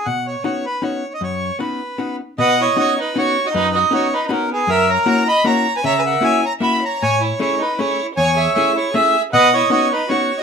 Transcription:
0.06 B2 F#5
0.27 C#5
0.44 B3 C#4 D#4 F#4 C#5
0.66 B4
0.82 B3 C#4 D#4 F#4 C#5
1.14 D#5
1.21 F#2 C#5
1.59 B3 C#4 D#4 F#4 B4
1.98 B3 C#4 D#4 F#4
2.38 B2 B4 D#5 F#5
2.61 E4 C#5
2.76 B3 C#4 D#4 F#4 C#5
2.98 D#4 B4
3.16 B3 C#4 D#4 F#4 C#5
3.45 F#4 D#5
3.53 F#2 D#4 B4
3.75 F#4 D#5
3.91 B3 C#4 D#4 F#4 C#5
4.13 D#4 B4
4.25 D#4 B4
4.29 B3 C#4 D#4 F#4 A#4
4.52 B3 G#4
4.67 F#2 A#4 E5
4.90 C#5 A#5
5.06 A#3 C#4 E4 F#4 C#5 A#5
5.28 D#5 B5
5.44 A#3 C#4 E4 F#4 C#5 A#5
5.76 B4 G#5
5.84 C#3 C#5 E5 A#5
5.98 B4 G#5
6.06 A#4 F#5
6.21 A#3 C#4 E4 F#4 C#5 G#5
6.44 C#5 A#5
6.60 A#3 C#4 E4 F#4 E5 B5
6.83 C#5 A#5
7.00 A2 C#5 G#5
7.21 E4 C#5
7.39 A3 C#4 E4 G#4 C#5
7.60 D#4 B4
7.78 A3 C#4 E4 G#4 C#5
8.15 E2 C#5 G#5
8.37 G#4 E5
8.54 A3 C#4 E4 G#4 E5
8.76 E4 C#5
8.93 A3 C#4 E4 G#4 E5
9.33 B2 B4 D#5 F#5
9.54 E4 C#5
9.70 B3 C#4 D#4 F#4 C#5
9.92 D#4 B4
10.09 B3 C#4 D#4 F#4 C#5
10.38 D#5

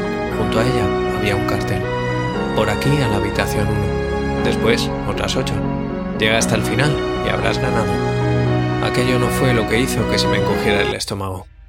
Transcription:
Already playing: D#2 A#2 D#3 F#3 D#4 G#4 A#4 D#5 G#5
0.04 A#3 D#4
0.13 B2
0.17 F#3
0.22 D#4
0.26 B1 F#4 B4 F#5
0.30 B1 B2 F#3 B3
0.57 B3 D#4
0.82 F#2 D#4
1.08 F#3 F#4
1.34 D#4
1.59 F#2 B3
1.84 F#3 B4 B5
2.09 B3 D#4
2.17 C#3
2.22 F3
2.26 C#4
2.31 C#2 C#3 G#4 A#4
2.35 C#2 F3 G#3 C#5 A#5
2.59 G#3 C#4
2.84 G#2 C#4
3.10 F3 F4
3.36 C#4 G#4 G#5
3.61 G#2 G#3
3.87 F3
4.12 G#3 C#4
4.19 C#3
4.24 F#3
4.28 C#4
4.33 A#4
4.37 C#2 F#3 A#3
4.63 A#3 C#4
4.87 C#3 C#4
5.13 F#3 F#4
5.37 C#4
5.63 C#3 A#3
5.89 F#3
6.14 A#3 C#4
6.22 B2
6.26 F#3
6.31 D#4
6.35 B4 D#5
6.39 B1 B2 F#3 B3 F#4 F#5
6.64 B3 D#4
6.90 F#2 D#4
7.15 F#3 F#4
7.41 D#4 G#4 G#5
7.67 F#2 B3
7.94 F#3
8.19 B3 D#4
8.46 F#2 D#4 F#4 F#5
8.72 D#4 F#4
8.97 F#2 D#4
9.22 F#3 B3
9.49 F#3 D#4
9.74 F#2 B3
9.99 F#3 D#4 B4 B5
10.24 D#4 F#4
10.32 C#3
10.37 F3
10.41 F4
10.45 G#4 F5
10.50 C#2 C#3 F3 G#3 G#5
10.76 G#3 F4

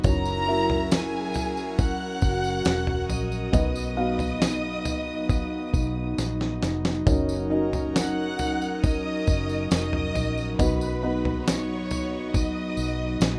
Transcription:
Already playing: F#3
0.04 F#1 C#4 E4 F#4 A#4 C#5 A#5, kick, floor tom, tambourine
0.26 tambourine
0.48 C#4 E4 F#4 A#4 E5
0.70 floor tom
0.91 G#4 G#5, snare, tambourine
1.34 C#2, floor tom, tambourine
1.57 tambourine
1.79 F#4 F#5 F#6, kick, floor tom, tambourine
2.22 F#1, kick, tambourine
2.44 tambourine
2.65 E1, snare, tambourine
2.87 floor tom
3.09 A#1 D#5 D#6, floor tom, tambourine
3.32 tambourine
3.52 B1 B2 F#3 B3 D#4 F#4 B4 D#5, kick, floor tom, tambourine
3.76 tambourine
3.97 B3 D#4 F#4 B4 F5
4.19 floor tom, tambourine
4.42 snare, tambourine
4.85 floor tom, tambourine
5.29 kick, floor tom, tambourine
5.74 B1, kick, tambourine
6.18 A#1, snare, tambourine
6.41 snare
6.62 F1, snare, tambourine
6.85 snare, tambourine
7.06 F#1 C#4 D#4 F#4 A#4 C#5, kick, floor tom, tambourine
7.29 tambourine
7.50 C#4 D#4 F#4 A#4 D#5
7.73 floor tom, tambourine
7.96 F#5 F#6, snare, tambourine
8.39 floor tom, tambourine
8.62 tambourine
8.83 D#5 D#6, kick, floor tom, tambourine
9.27 F#1, kick, tambourine
9.49 tambourine
9.71 F1 D#5 D#6, snare, tambourine
9.93 floor tom
10.15 A#1, floor tom, tambourine
10.37 tambourine
10.59 B1 B2 B3 D#4 F#4 B4 D#5 B5, kick, floor tom, tambourine
10.81 tambourine
11.03 B3 D#4 F#4 B4 D#5
11.25 floor tom
11.47 C#5 C#6, snare, tambourine
11.91 floor tom, tambourine
12.34 D#5 D#6, kick, floor tom, tambourine
12.77 B1, tambourine
13.20 A#1, snare, tambourine

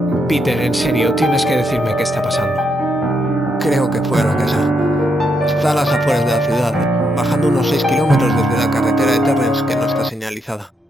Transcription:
Already playing: F2 D4 F4 D5 F5
0.12 F1
0.35 C2
0.57 D4
0.80 D#4
1.00 A4
1.22 G5
1.45 D5
1.67 D#5
1.90 D5
2.12 D#5
2.33 D5
2.58 G5
2.79 D#4
3.02 C2
3.24 D4
3.46 C2
3.68 D4
3.89 C2
4.13 G1
4.32 D2
4.55 D4
4.78 F4
4.99 A#4
5.20 A5
5.41 D5
5.65 F5
5.87 D5 D6 F6
5.93 A#6
6.09 F5
6.31 D5
6.52 A5
6.73 A#1
7.00 F2
7.20 D4
7.41 F4
7.63 A#4
7.84 G5
8.10 C#2
8.29 G#2
8.53 C#4
8.77 D#4
8.99 G#4
9.23 F5
9.44 C#5
9.68 D#5
9.91 C#5

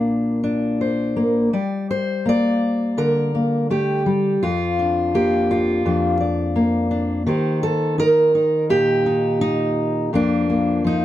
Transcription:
Already playing: A#2 A#3 D4 F4 A#4
0.44 D4
0.81 C5
1.16 A#3
1.53 G3 D5
1.91 C5
2.26 A#3 D5
2.97 D3 A#4
3.35 A#3
3.70 A3 G4
4.06 G3
4.43 F2 F4
4.79 D4
5.14 A#3 G4
5.51 F4
5.85 F2 D4
6.20 D5
6.56 A#3
6.91 D4
7.26 D#3 D#4 G4 C5
7.63 A4
7.98 D#4 A#4
8.35 D#4
8.70 A#2 G4
9.06 D#4
9.41 D#4
10.13 F2 F3 A#3 D4
10.50 A#3
10.84 F3 D#4

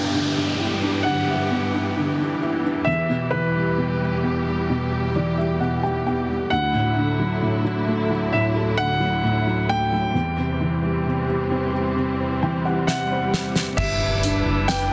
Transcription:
Already playing: G2 D3 E3 B3 D4 G4 G5, downlifter
0.14 D3
0.37 D4
0.60 E4
0.83 D4
1.03 D3 F#5
1.29 E5
1.51 B3
1.74 D4
1.97 D3
2.19 D4
2.42 E4
2.64 D4
2.84 E2 G3 G4 E5
3.09 B2
3.31 E3 B4
3.56 G3
3.78 B2
4.00 G3
4.23 B3
4.46 G3
4.70 B2
4.92 G4
5.16 E3 D5
5.37 G3 E5
5.60 B2 F#5
5.83 G3 G5
6.06 B3 G5
6.29 G3
6.50 D2 D3 F#3 E4 F#5
6.74 A2
6.96 D3
7.19 F#3
7.42 A2
7.64 F#3
7.88 A3
8.10 F#3
8.33 A2 E5
8.56 A4
8.78 D3 F#5
9.00 F#3
9.23 A2
9.47 F#3
9.69 A3 G5
9.92 F#3
10.14 E2 E3 G3 C4, swell
10.38 C3
10.61 E3
10.83 G3
11.05 C3
11.28 G3
11.51 C4
11.73 G3
11.96 C3
12.20 C5
12.43 E3 G5
12.65 G3 F#5
12.87 C3 E5 F#5, snare
13.11 G3 C5
13.33 C4, snare
13.56 G3, snare
13.77 G1 G3 D4 E4 B4 E5, kick, crash, tambourine, impact
14.23 D4, closed hi-hat, tambourine
14.46 F#1
14.68 B4 G5, snare, closed hi-hat, tambourine

